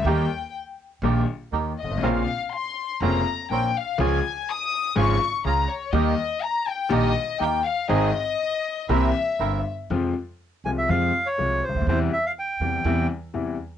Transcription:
<<
  \new Staff \with { instrumentName = "Violin section" } { \time 4/4 \key ees \mixolydian \tempo 4 = 122 g''4 r2 r8 ees''8 | f''4 c'''4 bes''4 g''8 f''8 | aes''4 ees'''4 des'''4 bes''8 des''8 | ees''4 bes''8 g''8 ees''4 g''8 f''8 |
ees''2 e''4. r8 | \key f \minor r1 | r1 | }
  \new Staff \with { instrumentName = "Bandoneon" } { \time 4/4 \key ees \mixolydian r1 | r1 | r1 | r1 |
r1 | \key f \minor r4. aes''16 e''16 f''8. des''8. c''8 | c''8 e''16 f''16 g''4. r4. | }
  \new Staff \with { instrumentName = "Bandoneon" } { \time 4/4 \key ees \mixolydian <bes ees' g'>8 r4. <bes ees' g'>8 r8 <bes ees' g'>8 r8 | <c' des' bes'>8 r4. <c' des' bes'>8 r8 <c' des' bes'>8 r8 | <des' f' aes'>8 r4. <des' f' aes'>8 r8 <des' f' aes'>8 r8 | <bes ees' g'>8 r4. <bes ees' g'>8 r8 <bes ees' g'>8 r8 |
<c' ees' aes'>8 r4. <c' e' bes'>8 r8 <c' e' bes'>8 r8 | \key f \minor r1 | r1 | }
  \new Staff \with { instrumentName = "Grand piano" } { \clef bass \time 4/4 \key ees \mixolydian <ees, ees g bes g'>8 r4. <bes,, bes, ees g bes g'>8 r8 <ees, ees>8 r32 g,,32 aes,,32 a,,32 | <bes,, bes, des bes c' f'>8 r4. <f,, f, des bes c' f'>8 r8 <bes,, bes,>8 r8 | <des, des f aes f'>8 r4. <aes,, aes, des f aes f'>8 r8 <des, des>8 r8 | <ees, ees g bes g'>8 r4. <bes,, bes, ees g bes g'>8 r8 <ees, ees>8 r8 |
<aes,, aes, ees aes c' aes'>8 r4. <c, c e bes c' g'>8 r8 <g,, g,>8 r8 | \key f \minor <f, c f aes f'>8 r4 <c, c f aes f'>8 <f, c f aes f'>8 r8 <c, c f aes f'>8 r32 des,32 d,32 ees,32 | <e, c e g e'>8 r4 <e, c e g e'>8 <e, c e g e'>8 r8 <e, c e g e'>8 r8 | }
  \new Staff \with { instrumentName = "Upright bass" } { \clef bass \time 4/4 \key ees \mixolydian ees,16. r4. r32 bes,,16. r8 r32 ees,16. r16 g,,32 aes,,32 a,,32 | bes,,16. r4. r32 f,,16. r8 r32 bes,,16. r8 r32 | des,16. r4. r32 aes,,16. r8 r32 des,16. r8 r32 | ees,16. r4. r32 bes,,16. r8 r32 ees,16. r8 r32 |
aes,,16. r4. r32 c,16. r8 r32 g,,16. r8 r32 | \key f \minor f,16. r4 r32 c,16. r32 f,16. r8 r32 c,16. r16 des,32 d,32 ees,32 | e,16. r4 r32 e,16. r32 e,16. r8 r32 e,16. r8 r32 | }
>>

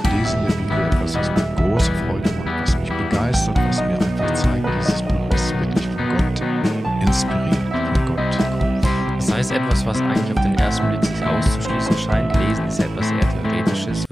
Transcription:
<<
  \new Staff \with { instrumentName = "Upright piano" } { \time 4/4 \key e \minor \tempo 4 = 137 g''8 e''4 e''4 dis''8 e''8 e''8 | b'2. r8 g''8 | fis''8 dis''4 dis''4 b'8 dis''8 dis''8 | b'2. r8 a''8 |
g''8 e''4 e''4 dis''8 e''8 e''8 | c''2. r8 g''8 | fis''8 e''4 e''4 c''8 c''8 e''8 | e''2. r4 | }
  \new Staff \with { instrumentName = "Clean electric guitar" } { \time 4/4 \key e \minor <e g b e'>8 r4 <e g b e'>8 r8 <e g b e'>8 r4 | <e g b e'>8 r4 <e g b e'>8 r8 <e g b e'>8 r4 | <dis fis b dis'>8 r4 <dis fis b dis'>8 r8 <dis fis b dis'>8 r4 | <dis fis b dis'>8 r4 <dis fis b dis'>8 r8 <dis fis b dis'>8 r4 |
<c g c' e'>8 r4 <c g c' e'>8 r8 <c g c' e'>8 r4 | <c g c' e'>8 r4 <c g c' e'>8 r8 <c g c' e'>8 r4 | <e a c' e'>8 r4 <e a c' e'>8 r8 <e a c' e'>8 r4 | <e a c' e'>8 r4 <e a c' e'>8 r8 <e a c' e'>8 r4 | }
  \new Staff \with { instrumentName = "Clean electric guitar" } { \clef bass \time 4/4 \key e \minor e8 g8 e'8 b8 e8 g8 e8 g8 | e8 g8 e'8 b8 e8 g8 e8 g8 | b,8 fis8 dis'8 b8 dis8 fis8 dis8 fis8 | b,8 fis8 dis'8 b8 dis8 fis8 dis8 fis8 |
c8 g8 e'8 c'8 c8 g8 c8 g8 | c8 g8 e'8 c'8 c8 g8 c8 g8 | a,8 a8 e'8 c'8 e8 a8 e8 a8 | a,8 a8 e'8 c'8 e8 a8 e8 a8 | }
  \new Staff \with { instrumentName = "Picked electric bass" } { \clef bass \time 4/4 \key e \minor e,,8 e,,8 e,,8 a,,8 e,8 e,,8 e,,8 e,,8 | e,,8 e,,8 e,,8 e,8 e,,8 e,8 dis,8 a,,8 | b,,8 b,,8 b,,8 e,8 b,8 b,,8 b,,8 b,,8 | b,,8 b,,8 b,,8 b,8 b,,8 b,8 a,8 b,,8 |
c,8 c,8 c,8 e,8 c8 c,8 c,8 c,8 | c,8 c,8 c,8 c8 c,8 c8 a,8 c,8 | a,,8 a,,8 a,,8 dis,8 a,8 a,,8 a,,8 a,,8 | a,,8 a,,8 a,,8 a,8 a,,8 a,8 g,8 a,,8 | }
  \new DrumStaff \with { instrumentName = "Drums" } \drummode { \time 4/4 <cymc bd>4 <hho sn>4 <hho bd>4 <hho sn>8 bd8 | <hho bd>4 <hho sn>4 <hho bd>4 <hho sn>8 bd8 | <hho bd>4 <hho sn>4 <hho bd>4 <hho sn>8 bd8 | <hho bd>4 <hho sn>4 <hho bd>4 <hho sn>4 |
<hho bd>4 <hho sn>4 <hho bd>4 <hho sn>8 bd8 | <hho bd>4 <hho sn>4 <hho bd>4 <hho sn>8 bd8 | <hho bd>4 <hho sn>4 <hho bd>4 <hho sn>8 bd8 | <hho bd>4 <hho sn>4 <hho bd>4 <hho sn>4 | }
>>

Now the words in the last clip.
Lesen der Bibel etwas, was mir große Freude macht, was mich begeistert, was mir einfach zeigt, dieses Buch ist wirklich von Gott inspiriert, von Gott kommt. Das heißt, etwas, was eigentlich auf den ersten Blick sich auszuschließen scheint, Lesen ist ja etwas eher Theoretisches,